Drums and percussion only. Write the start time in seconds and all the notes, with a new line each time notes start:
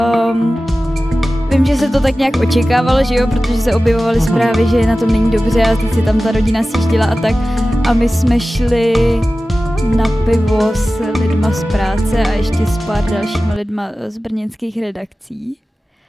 0.01 open hi-hat, djembe tone, cabasa
0.13 cross-stick, open hi-hat, djembe slap, cabasa
0.29 cabasa, claves
0.42 cabasa
0.56 open hi-hat, djembe tone, cabasa
0.68 kick, open hi-hat, cabasa
0.84 cabasa
0.96 cabasa, claves
1.11 cabasa
1.23 cross-stick, open hi-hat, cabasa
1.51 cabasa
1.66 kick, open hi-hat, cabasa, claves
1.79 open hi-hat, cabasa
1.94 open hi-hat
2.06 kick, cabasa
2.22 cabasa
2.34 cross-stick, open hi-hat, cabasa, claves
2.49 cabasa
2.62 cabasa
2.77 cabasa
2.89 kick, open hi-hat, cabasa
3.04 cabasa, claves
3.17 cabasa
3.32 cabasa
3.44 cross-stick, open hi-hat, cabasa
3.71 cabasa, claves
3.87 kick, open hi-hat, cabasa
3.99 open hi-hat, cabasa
4.14 open hi-hat
4.27 cabasa
4.42 cabasa, claves
4.54 cross-stick, open hi-hat, cabasa
4.69 kick, cabasa
4.82 kick, cabasa
4.98 cabasa
5.09 kick, open hi-hat, cabasa, claves
5.25 cabasa
5.38 cabasa
5.52 cabasa
5.65 cross-stick, open hi-hat, cabasa
5.79 claves
5.93 cabasa
6.07 kick, open hi-hat, cabasa
6.20 open hi-hat, cabasa
6.35 open hi-hat
6.47 kick, cabasa, claves
6.63 cabasa
6.74 cross-stick, open hi-hat, cabasa
6.90 cabasa
7.02 cabasa
7.17 cabasa, claves
7.29 kick, open hi-hat, cabasa
7.45 cabasa
7.57 cabasa
7.72 cabasa
7.85 cross-stick, open hi-hat, cabasa, claves
8.13 cabasa
8.27 kick, open hi-hat, cabasa
8.40 open hi-hat, cabasa
8.55 open hi-hat, claves
8.67 kick, cabasa
8.83 cabasa
8.95 cross-stick, open hi-hat, cabasa
9.10 kick, open hi-hat, cabasa
9.22 kick, cabasa, claves
9.38 cabasa
9.50 kick, open hi-hat, cabasa
9.65 cabasa
9.77 djembe bass, cabasa, claves
9.93 djembe tone, cabasa
10.05 cross-stick, open hi-hat, cabasa
10.20 djembe bass
10.32 djembe slap, cabasa
10.47 kick, open hi-hat, cabasa, claves
10.60 open hi-hat, cabasa
10.75 open hi-hat
10.87 kick, djembe slap, djembe tone, djembe bass, cabasa
11.02 djembe slap, cabasa
11.15 cross-stick, open hi-hat, djembe tone, cabasa, claves
11.31 cabasa
11.43 cabasa
11.58 djembe slap, djembe tone, cabasa
11.70 kick, open hi-hat, cabasa
11.85 cabasa, claves
11.98 djembe bass, cabasa
12.13 cabasa
12.25 cross-stick, open hi-hat, cabasa
12.40 djembe tone, djembe bass
12.53 djembe slap, cabasa, claves
12.67 kick, open hi-hat, cabasa
12.80 open hi-hat, cabasa
12.95 open hi-hat
13.08 djembe bass, cabasa
13.23 djembe tone, cabasa, claves
13.35 cross-stick, open hi-hat, cabasa
13.50 kick, cabasa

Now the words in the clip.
um, vím, že se to tak nějak očekávalo, že jo, protože se objevovaly Mhm. zprávy, že na tom není dobře a teď se tam ta rodina sjížděla a tak. A my jsme šli na pivo s lidma z práce a ještě s pár dalšíma lidma z brněnských redakcí.